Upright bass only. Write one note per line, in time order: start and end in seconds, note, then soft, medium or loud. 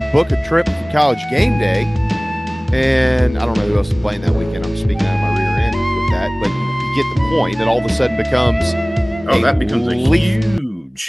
0.00 0.62 C#2 medium
0.66 1.35 E2 medium
1.39 2.07 A1 loud
2.11 2.79 E2 medium
2.83 3.52 C#2 medium
3.55 3.90 A1 medium
3.91 4.26 A#1 medium
4.27 4.96 A1 loud
5.00 5.69 G#1 loud
5.72 6.41 F#1 medium
6.45 7.13 C2 medium
7.17 7.85 B1 loud
7.89 8.57 D2 loud
8.60 9.29 E2 loud
9.33 10.02 F2 medium
10.06 10.58 A1 loud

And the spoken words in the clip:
and book a trip for college game day and I don't know who else is playing that weekend. I'm speaking out of my rear end with that, but you, you get the point. It all of a sudden becomes oh, that becomes a huge,